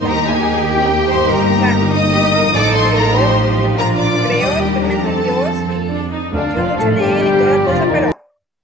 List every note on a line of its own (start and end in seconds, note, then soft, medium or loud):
0.00 1.22 D#3 medium
0.00 1.14 A#3 medium
0.00 1.25 A#3 medium
0.00 1.19 D#4 medium
0.00 1.25 D#4 medium
0.00 2.53 A#4 medium
0.07 1.27 D#2 medium
0.07 1.89 G4 loud
0.07 0.15 A#4 loud
0.07 0.27 A#5 loud
0.26 0.67 G#4 medium
0.26 0.67 G#5 loud
0.68 1.09 G4 medium
0.68 1.08 G5 loud
1.09 2.47 G2 medium
1.09 1.29 C5 loud
1.09 1.29 C6 loud
1.16 2.49 A#3 medium
1.20 2.45 D#4 medium
1.25 3.73 D#4 medium
1.25 3.77 D#5 medium
1.29 2.52 G1 medium
1.29 2.50 A#3 medium
1.29 1.93 A#4 medium
1.29 1.93 A#5 loud
1.92 2.00 D#4 medium
1.92 2.54 D#5 loud
1.92 2.53 D#6 loud
2.13 2.33 G4 medium
2.34 3.71 A2 medium
2.34 2.42 A#4 medium
2.41 3.64 F3 medium
2.46 3.75 D#4 medium
2.50 3.77 C5 medium
2.50 2.74 D6 loud
2.54 3.78 A1 medium
2.54 4.37 F3 medium
2.54 3.14 A4 loud
2.54 2.63 D5 loud
2.74 2.95 C5 medium
2.74 2.94 C6 loud
2.95 3.16 A#4 loud
2.95 3.15 A#5 loud
3.14 3.76 G4 medium
3.14 3.57 C5 loud
3.14 3.56 C6 loud
3.60 4.34 A#2 medium
3.65 4.36 F3 medium
3.70 4.31 D4 medium
3.74 5.01 D4 medium
3.74 4.40 F4 medium
3.74 4.36 A#4 medium
3.74 3.86 A#4 medium
3.78 4.40 A#1 medium
3.78 3.86 A#5 loud
3.97 4.40 D5 medium
3.97 4.39 D6 loud
4.24 4.98 D#3 medium
4.29 5.00 G3 soft
4.33 5.02 D4 soft
4.40 5.05 D#2 medium
4.40 5.01 G3 medium
4.40 5.03 G4 medium
4.40 4.62 D#5 loud
4.40 4.61 D#6 loud
4.61 4.83 G4 medium
4.61 4.69 G5 medium
4.83 5.05 A#4 medium
4.83 5.04 A#5 medium
4.87 7.55 F3 medium
4.92 6.29 A3 soft
4.96 6.31 C4 soft
5.01 5.60 C4 medium
5.01 6.33 A4 soft
5.01 6.01 A4 medium
5.01 5.68 A5 loud
5.05 6.12 F2 medium
5.05 5.68 A4 medium
5.69 5.77 C4 medium
5.90 6.11 D4 medium
6.12 6.33 D#4 medium
6.32 6.40 D2 medium
6.32 6.42 D2 medium
6.32 7.69 A#2 medium
6.32 6.43 D3 medium
6.32 6.41 D3 medium
6.32 6.58 D4 medium
6.32 6.54 D4 medium
6.32 6.54 D5 medium
6.32 6.97 F5 medium
6.45 7.69 A#3 soft
6.55 6.65 F1 medium
6.55 6.63 F2 medium
6.55 6.77 F3 medium
6.55 6.78 F3 medium
6.55 7.43 D4 soft
6.55 6.64 F4 medium
6.55 6.78 F4 medium
6.55 6.78 F5 medium
6.68 7.32 F4 soft
6.77 7.00 A1 medium
6.77 7.00 A2 medium
6.77 7.00 A3 medium
6.77 7.01 A3 medium
6.77 6.85 A4 medium
6.77 6.86 A4 medium
6.77 6.89 A4 medium
6.77 7.21 A#4 medium
6.77 6.86 A5 medium
6.90 7.11 D5 soft
7.00 7.66 G1 medium
7.00 7.65 G2 medium
7.00 7.67 G3 medium
7.00 7.65 G4 medium
7.00 7.66 G4 medium
7.00 7.68 G4 medium
7.00 7.24 D5 medium
7.00 8.12 F5 medium
7.00 7.66 G5 medium
7.12 7.69 D5 soft
7.22 7.68 A#4 soft
7.22 7.45 C5 medium
7.33 8.00 F4 medium
7.44 7.68 D4 soft
7.44 7.56 A#4 medium
7.56 8.12 F3 soft
7.66 7.75 F1 medium
7.66 7.75 F2 medium
7.66 8.12 F2 medium
7.66 7.89 F3 medium
7.66 7.88 F4 medium
7.66 7.91 F4 medium
7.66 7.89 F4 medium
7.66 8.12 D5 medium
7.66 7.88 F5 medium
7.78 8.12 A3 soft
7.89 8.12 D#2 medium
7.89 8.12 D#3 medium
7.89 8.12 C4 soft
7.89 8.12 D#4 medium
7.89 8.12 D#5 medium
8.01 8.12 F4 soft